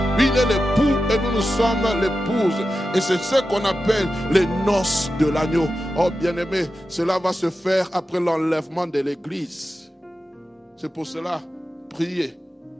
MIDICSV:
0, 0, Header, 1, 7, 480
1, 0, Start_track
1, 0, Tempo, 845070
1, 1552, Time_signature, 4, 2, 24, 8
1, 6872, End_track
2, 0, Start_track
2, 0, Title_t, "Synth texture"
2, 0, Program_c, 0, 99
2, 0, Note_on_c, 0, 86, 86
2, 5400, Note_off_c, 0, 86, 0
2, 6872, End_track
3, 0, Start_track
3, 0, Title_t, "Electric violin"
3, 0, Program_c, 1, 40
3, 0, Note_on_c, 1, 76, 98
3, 111, Note_on_c, 1, 74, 88
3, 120, Note_off_c, 1, 76, 0
3, 579, Note_off_c, 1, 74, 0
3, 582, Note_on_c, 1, 74, 85
3, 799, Note_on_c, 1, 79, 71
3, 807, Note_off_c, 1, 74, 0
3, 832, Note_on_c, 1, 77, 102
3, 840, Note_off_c, 1, 79, 0
3, 1312, Note_off_c, 1, 77, 0
3, 1314, Note_on_c, 1, 76, 91
3, 1560, Note_on_c, 1, 77, 105
3, 1569, Note_off_c, 1, 76, 0
3, 1917, Note_on_c, 1, 76, 83
3, 1925, Note_off_c, 1, 77, 0
3, 2032, Note_on_c, 1, 77, 99
3, 2040, Note_off_c, 1, 76, 0
3, 2514, Note_on_c, 1, 81, 110
3, 2523, Note_off_c, 1, 77, 0
3, 2755, Note_on_c, 1, 76, 95
3, 2764, Note_off_c, 1, 81, 0
3, 2991, Note_on_c, 1, 77, 106
3, 3000, Note_off_c, 1, 76, 0
3, 3468, Note_on_c, 1, 76, 104
3, 3477, Note_off_c, 1, 77, 0
3, 3967, Note_on_c, 1, 74, 92
3, 3976, Note_off_c, 1, 76, 0
3, 4440, Note_off_c, 1, 74, 0
3, 4444, Note_on_c, 1, 74, 86
3, 5136, Note_off_c, 1, 74, 0
3, 6872, End_track
4, 0, Start_track
4, 0, Title_t, "Synth pluck"
4, 0, Program_c, 2, 84
4, 2270, Note_on_c, 2, 65, 69
4, 2417, Note_on_c, 2, 69, 52
4, 2561, Note_on_c, 2, 71, 53
4, 3146, Note_off_c, 2, 65, 0
4, 3225, Note_on_c, 2, 57, 75
4, 3279, Note_off_c, 2, 69, 0
4, 3411, Note_off_c, 2, 71, 0
4, 3461, Note_on_c, 2, 55, 69
4, 4103, Note_off_c, 2, 57, 0
4, 4341, Note_off_c, 2, 55, 0
4, 4668, Note_on_c, 2, 53, 76
4, 4909, Note_on_c, 2, 59, 75
4, 5545, Note_off_c, 2, 53, 0
4, 5608, Note_off_c, 2, 59, 0
4, 6872, End_track
5, 0, Start_track
5, 0, Title_t, "Harmonium"
5, 0, Program_c, 3, 20
5, 0, Note_on_c, 3, 55, 71
5, 0, Note_on_c, 3, 62, 75
5, 5436, Note_off_c, 3, 62, 0
5, 5438, Note_off_c, 3, 55, 0
5, 6872, End_track
6, 0, Start_track
6, 0, Title_t, "Ambient pad"
6, 0, Program_c, 4, 92
6, 0, Note_on_c, 4, 50, 71
6, 0, Note_on_c, 4, 55, 78
6, 0, Note_on_c, 4, 59, 81
6, 0, Note_on_c, 4, 67, 75
6, 0, Note_on_c, 4, 71, 66
6, 1550, Note_on_c, 4, 48, 79
6, 1553, Note_off_c, 4, 50, 0
6, 1562, Note_off_c, 4, 55, 0
6, 1692, Note_on_c, 4, 53, 76
6, 1765, Note_on_c, 4, 57, 92
6, 2073, Note_on_c, 4, 69, 80
6, 2315, Note_on_c, 4, 62, 76
6, 2894, Note_off_c, 4, 71, 0
6, 3082, Note_off_c, 4, 67, 0
6, 3088, Note_off_c, 4, 59, 0
6, 5391, Note_off_c, 4, 48, 0
6, 5394, Note_off_c, 4, 53, 0
6, 5396, Note_off_c, 4, 62, 0
6, 5397, Note_off_c, 4, 57, 0
6, 5397, Note_off_c, 4, 69, 0
6, 6872, End_track
7, 0, Start_track
7, 0, Title_t, "Synth drone"
7, 0, Program_c, 5, 95
7, 0, Note_on_c, 5, 31, 88
7, 1527, Note_off_c, 5, 31, 0
7, 1550, Note_on_c, 5, 31, 85
7, 5367, Note_off_c, 5, 31, 0
7, 6872, End_track
0, 0, End_of_file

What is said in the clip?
Lui, il est l'époux et nous, nous sommes l'épouse. Et c'est ce qu'on appelle les noces de l'agneau. Oh, bien-aimé, cela va se faire après l'enlèvement de l'Église. C'est pour cela, priez